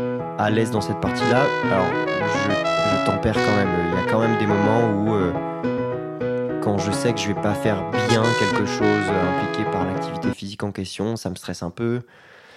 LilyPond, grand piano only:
\new Staff \with { instrumentName = "Grand piano" } { \time 4/4 \key gis \minor \tempo 4 = 209 <b, b b'>8 <e e' gis'>4 <b, b b'>4 <e e' gis'>4 <b, b b'>8 | <b, b b'>8 <dis dis' fis'>4 <b, b b'>4 <dis dis' fis'>4 <e e' gis'>8 | <cis cis' cis''>8 <e e' gis'>4 <e e' gis'>8 <cis cis' cis''>8 <e e' gis'>4 <b, b b'>8 | <b, b>8 <dis dis' fis'>4 <b, b b'>4 <dis dis' fis'>4 <e e' gis'>8 |
<cis cis' cis''>8 <e e' gis'>4 <e e' gis'>8 <cis cis' cis''>8 <e e' gis'>4 <b, b b'>8 | <b, b b'>8 <dis dis' fis'>4 <b, b b'>4 <dis dis' fis'>4 <e e' gis'>8 | <cis cis' cis''>8 <e e' gis'>4 <e e' gis'>8 <cis cis' cis''>8 <e e' gis'>4 <b, b b'>8 | <b, b b'>8 <dis dis' fis'>4 <b, b b'>4 <dis dis' fis'>4 <e e' gis'>8 |
<cis cis' cis''>8 <e e' gis'>4 <e e' gis'>8 <cis cis' cis''>8 <e e' gis'>4 <b, b b'>8 | }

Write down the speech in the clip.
à l'aise dans cette partie-là. Alors je, je tempère quand même. Il y a quand même des moments où euh, quand je sais que je vais pas faire bien quelque chose euh, impliqué par l'activité physique en question, ça me stresse un peu.